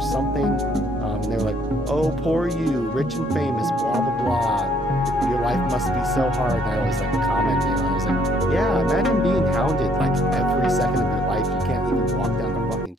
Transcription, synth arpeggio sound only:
0.11 0.21 B3 medium
0.43 0.60 G#3 loud
0.75 1.00 G#2 medium
1.39 1.56 G#2 medium
1.71 1.88 B2 medium
2.03 2.13 C#3 medium
2.35 2.52 B3 medium
2.98 3.09 D#3 medium
3.31 3.56 F#2 medium
3.62 3.79 F3 medium
3.94 4.19 A#3 loud
4.26 4.36 F#2 medium
4.90 5.15 C#3 loud
5.22 5.32 A#3 medium
5.54 5.70 F#3 loud
5.86 6.11 F#2 medium
6.49 6.66 F#2 medium
6.81 6.98 A#2 medium
7.13 7.23 A#2 medium
7.45 7.70 C#3 loud
8.09 8.26 F#3 loud
8.41 8.66 F#2 medium
8.73 8.90 F3 medium
9.05 9.30 A#3 loud
9.37 9.47 F#2 medium
10.01 10.26 C#3 loud
10.32 10.43 A#3 medium
10.64 10.81 F#3 loud
10.96 11.21 F#2 medium
11.60 11.77 F#2 medium
11.92 12.09 A#2 medium
12.24 12.34 A#2 medium
12.56 12.66 A#2 medium

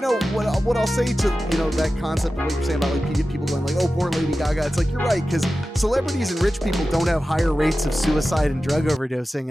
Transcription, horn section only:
1.19 1.40 C4 medium
1.19 1.40 D#4 medium
1.19 1.40 F4 medium
1.19 1.40 G#4 medium
2.37 2.45 A#3 medium
2.37 2.45 F4 medium
2.37 2.45 F#4 medium
2.37 2.45 G#4 medium
4.98 5.06 A#3 medium
4.98 5.06 F4 medium
4.98 5.06 F#4 medium
4.98 5.06 G#4 loud
7.59 7.67 C4 medium
7.59 7.67 D#4 medium
7.59 7.67 F4 medium
7.59 7.67 G#4 medium

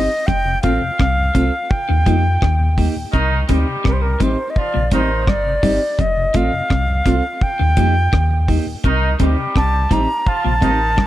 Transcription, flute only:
0.00 0.28 D#5 loud
0.27 0.62 G5 loud
0.62 1.72 F5 loud
1.70 2.77 G5 loud
3.88 3.94 A#4 medium
3.93 4.03 C5 medium
4.02 4.24 A#4 medium
4.23 4.52 C5 medium
4.50 4.60 D#5 medium
4.58 4.93 D5 medium
4.94 5.30 C5 medium
5.29 6.02 D5 medium
6.01 6.38 D#5 medium
6.36 7.44 F5 loud
7.43 8.49 G5 loud
9.57 9.94 A5 loud
9.93 10.30 A#5 loud
10.28 11.06 A5 loud

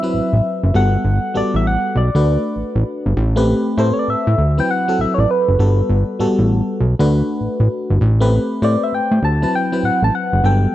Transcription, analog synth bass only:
0.14 0.21 A1 medium
0.33 0.41 A1 medium
0.63 0.72 F#1 medium
0.74 0.97 G1 loud
1.05 1.19 G1 loud
1.35 1.43 A1 soft
1.54 1.77 A1 medium
1.95 2.10 B1 loud
2.15 2.38 D2 medium
2.56 2.64 A1 soft
2.75 2.84 A1 medium
3.06 3.14 G1 medium
3.17 3.54 A1 loud
3.77 3.92 A2 loud
4.08 4.16 A2 soft
4.27 4.35 A2 loud
4.38 4.61 D2 medium
4.99 5.07 A1 medium
5.18 5.26 A1 medium
5.48 5.57 F#1 medium
5.59 5.82 G1 loud
5.89 6.04 G1 loud
6.20 6.27 A1 soft
6.39 6.62 A1 medium
6.80 6.95 B1 medium
6.99 7.22 D2 medium
7.41 7.48 A1 soft
7.60 7.68 A1 medium
7.90 7.99 G1 medium
8.01 8.39 A1 loud
8.62 8.77 A2 loud
8.93 9.00 A2 soft
9.11 9.20 A2 medium
9.22 9.46 D2 loud
9.83 9.91 A1 soft
10.02 10.11 A1 medium
10.33 10.41 F#1 medium
10.44 10.67 G1 loud

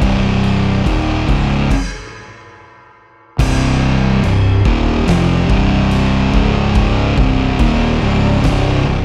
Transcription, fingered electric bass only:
0.01 0.82 C1 medium
0.86 1.25 D#1 medium
1.28 1.68 C#1 medium
3.39 4.19 C1 medium
4.24 4.63 C1 medium
4.65 5.05 D#1 medium
5.08 5.47 F1 loud
5.50 6.30 C1 medium
6.34 7.14 C#1 loud
7.17 7.57 C1 medium
7.59 7.99 D#1 medium
8.02 8.41 C#1 medium
8.44 8.83 C1 medium
8.87 9.04 C1 medium

